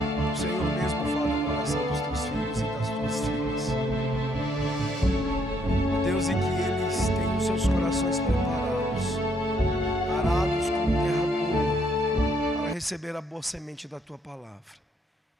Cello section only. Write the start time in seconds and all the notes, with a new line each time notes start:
0.17 D3
0.38 D3
0.59 D3
0.81 D3
1.02 D3
1.24 D3
1.45 D3
1.67 D3
1.89 D3
2.11 D3
2.33 A2
2.55 A2
2.77 A2
2.99 D3
3.66 C3
4.34 D3
5.01 F#2
5.66 F#2
6.33 F#2
6.98 F#2
7.63 F#2
8.28 F#2
8.93 F#2
9.58 F#2
10.23 D2
10.87 D2
11.51 D2
12.16 D2